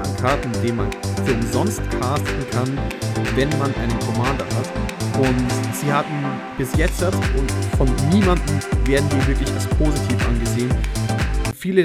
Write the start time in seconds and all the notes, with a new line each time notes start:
Already playing: F4 B4 G5, riser
0.04 G2, open hi-hat
0.18 G2, closed hi-hat
0.29 G1 G3 B3 D4 F4 G4, clap
0.43 finger snap, closed hi-hat
0.53 G2, open hi-hat, tambourine
0.68 closed hi-hat, tambourine
0.78 G1 G3 B3 D4 F4 G4, tambourine
0.92 finger snap
1.02 G2, open hi-hat, tambourine
1.17 G2 G3 B3 D4 F4 G4, closed hi-hat, tambourine
1.28 G1, clap, tambourine
1.42 closed hi-hat, tambourine
1.53 G2 G3 B3 D4 F4 G4, open hi-hat, tambourine
1.66 closed hi-hat, tambourine
1.78 G1, tambourine
1.91 G3 B3 D4 F4 G4, closed hi-hat, tambourine
2.02 G2, open hi-hat, tambourine
2.16 G2, finger snap, closed hi-hat, tambourine
2.27 G1 G3 B3 D4 F4 G4, clap, tambourine
2.40 closed hi-hat, tambourine
2.52 A2 G4 C5 A5, open hi-hat, tambourine
2.66 closed hi-hat, tambourine
2.76 A1 G3 A3 C4 E4 G4, tambourine
2.91 finger snap, tambourine
3.02 A2, open hi-hat, tambourine
3.15 A2 G3 A3 C4 E4 G4, closed hi-hat, tambourine
3.26 A1, clap, tambourine
3.40 closed hi-hat, tambourine
3.51 A2 G3 A3 C4 E4 G4, finger snap, open hi-hat, tambourine
3.65 closed hi-hat, tambourine
3.76 A1, tambourine
3.90 G3 A3 C4 E4 G4, closed hi-hat, tambourine
4.01 A2, open hi-hat, tambourine
4.15 A2, closed hi-hat, tambourine
4.26 A1 G3 A3 C4 E4 G4, clap, tambourine
4.39 finger snap, closed hi-hat
4.50 A2, open hi-hat, tambourine
4.64 closed hi-hat, tambourine
4.75 A1 G3 A3 C4 E4 G4, tambourine, noise sweep
4.89 finger snap, tambourine
5.00 A2, open hi-hat, tambourine
5.13 A2 G3 A3 C4 E4 G4, closed hi-hat, tambourine
5.25 A1, clap, tambourine
5.39 closed hi-hat, tambourine
5.49 A2 G3 A3 C4 E4 G4, clap, open hi-hat, tambourine
5.63 closed hi-hat, tambourine
5.88 G3 A3 C4 E4 G4
6.24 G3 A3 C4 E4 G4
6.74 G1 G3 B3 D4 F4 G4 F5 B5, kick, crash, shaker
6.88 finger snap, closed hi-hat
6.99 G2, open hi-hat, shaker
7.12 G2 G3 B3 D4 F4 G4, closed hi-hat, shaker
7.23 G1, kick, clap, shaker
7.37 closed hi-hat, shaker
7.48 G2 G3 B3 D4 F4 G4, finger snap, open hi-hat, shaker
7.62 closed hi-hat, shaker
7.73 G1, kick, shaker
7.86 G3 B3 D4 F4 G4, closed hi-hat, shaker
7.98 G2, open hi-hat, shaker
8.12 G2, closed hi-hat, shaker
8.23 G1 G3 B3 D4 F4 G4, kick, clap, shaker
8.37 finger snap, shaker
8.48 G2, open hi-hat, shaker
8.61 closed hi-hat, shaker
8.72 G1 G3 B3 D4 F4 G4 E5, kick, shaker
8.86 finger snap, closed hi-hat
8.97 G2, open hi-hat, shaker
9.10 G2 G3 B3 D4 F4 G4, closed hi-hat, shaker
9.21 G1, kick, clap, shaker
9.35 closed hi-hat, shaker
9.46 G2 G3 B3 D4 F4 G4, open hi-hat, shaker
9.60 closed hi-hat, shaker
9.71 G1, kick, shaker
9.85 G3 B3 D4 F4 G4, closed hi-hat, shaker
9.96 G2, open hi-hat, shaker
10.10 G2, finger snap, closed hi-hat, shaker
10.21 G1 G3 B3 D4 F4 G4, kick, clap, shaker
10.35 shaker
10.46 A2 A4 G5 C6, open hi-hat, shaker
10.59 closed hi-hat, shaker
10.70 A1 G3 A3 C4 E4 G4, kick, shaker
10.84 finger snap, closed hi-hat
10.95 A2, open hi-hat, shaker
11.09 A2 G3 A3 C4 E4 G4, closed hi-hat, shaker
11.20 A1, kick, clap, shaker
11.34 closed hi-hat, shaker
11.45 A2 G3 A3 C4 E4 G4, finger snap, open hi-hat, shaker